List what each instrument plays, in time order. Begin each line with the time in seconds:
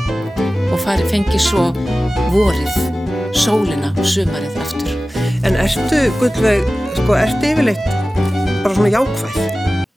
0.05 upright bass A2, steel-string acoustic guitar E3 G3 C4 E4 A4, violin C5
0.26 violin E4
0.36 upright bass G2, steel-string acoustic guitar E3 G3 C4 E4 A4, violin G4
0.54 steel-string acoustic guitar C4 E4 A4, violin B4
0.66 upright bass F2, steel-string acoustic guitar F3 C4 E4 A4, violin C5
0.84 violin A4, muted upright bass stroke
0.96 upright bass E2, steel-string acoustic guitar F3 C4 E4 A4, violin B4
1.15 violin G#4
1.26 upright bass D2, steel-string acoustic guitar F3 C4 E4 A4, violin A4
1.45 violin F4
1.56 upright bass C2, steel-string acoustic guitar F3 C4 E4 A4
1.75 steel-string acoustic guitar C4 E4 A4
1.85 upright bass B1, steel-string acoustic guitar B2 F#3 A3 D#4 F#4 B4, violin D#5
2.05 violin F#5
2.15 upright bass C2, steel-string acoustic guitar B2 F#3 A3 D#4 F#4 B4, violin A5
2.34 violin C6
2.45 upright bass D2, steel-string acoustic guitar D3 A3 C4 F#4 A4, violin B5
2.65 violin F#5
2.75 upright bass E2, steel-string acoustic guitar D3 A3 C4 F#4 A4
2.93 steel-string acoustic guitar C4 F#4 A4
3.06 upright bass G2, steel-string acoustic guitar D3 F#3 B3 D4 G4, violin B4
3.35 upright bass A2, steel-string acoustic guitar D3 F#3 B3 D4 G4, violin D5
3.53 steel-string acoustic guitar B3 D4 G4
3.65 upright bass G2, steel-string acoustic guitar D3 F#3 B3 D4 G4
3.95 upright bass F#2, steel-string acoustic guitar D3 F#3 B3 D4 G4
4.25 upright bass G#2, steel-string acoustic guitar E3 B3 D4 G#4 B4, violin B4
4.55 upright bass E2, steel-string acoustic guitar E3 B3 D4 G#4 B4, violin D5
4.74 steel-string acoustic guitar B3 D4 G#4
4.85 upright bass D2, steel-string acoustic guitar E3 B3 D4 G#4 B4
5.15 upright bass B1, steel-string acoustic guitar E3 B3 D4 G#4 B4
5.45 upright bass E1, steel-string acoustic guitar E3 G3 C4 E4 A4, violin E5
5.75 upright bass G1, steel-string acoustic guitar E3 G3 C4 E4 A4, violin F#5
5.92 steel-string acoustic guitar C4 E4 A4
6.05 upright bass A1, steel-string acoustic guitar E3 G3 C4 E4 A4, violin C5
6.24 violin E4
6.35 upright bass C2, steel-string acoustic guitar E3 G3 C4 E4 A4, violin G4
6.56 violin B4
6.65 upright bass D2, steel-string acoustic guitar D3 A3 C4 F#4 A4, violin C5
6.86 violin C#5
6.95 upright bass B1, steel-string acoustic guitar D3 A3 C4 F#4 A4, violin D5
7.14 steel-string acoustic guitar C4 F#4 A4, violin E5
7.25 upright bass A1, steel-string acoustic guitar D3 A3 C4 F#4 A4, violin F#5
7.45 violin A4
7.55 upright bass A2, steel-string acoustic guitar D3 A3 C4 F#4 A4, violin C5
7.74 violin E5
7.85 upright bass G2, steel-string acoustic guitar D3 F#3 B3 D4 G4, violin F#5
8.04 violin A4
8.14 upright bass F#2, steel-string acoustic guitar D3 F#3 B3 D4 G4, violin D5
8.33 steel-string acoustic guitar B3 D4 G4, violin F#5
8.45 upright bass G2, steel-string acoustic guitar D3 F#3 B3 D4 G4, violin G5
8.63 muted upright bass stroke
8.75 upright bass B2, steel-string acoustic guitar D3 F#3 B3 D4 G4
8.93 violin C5, muted upright bass stroke
9.05 upright bass A2, steel-string acoustic guitar E3 G3 C#4 E4 A4, violin C#5
9.23 violin D5
9.35 upright bass G2, steel-string acoustic guitar E3 G3 C#4 E4 A4, violin E5
9.52 steel-string acoustic guitar C#4 E4 A4, violin F#5
9.65 upright bass F#2, steel-string acoustic guitar E3 G3 C#4 E4 A4, violin G5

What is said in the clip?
og fari, fengi svo vorið, sólina og sumarið aftur. En ertu, Gullveig, sko, ertu yfirleitt bara svona jákvæð?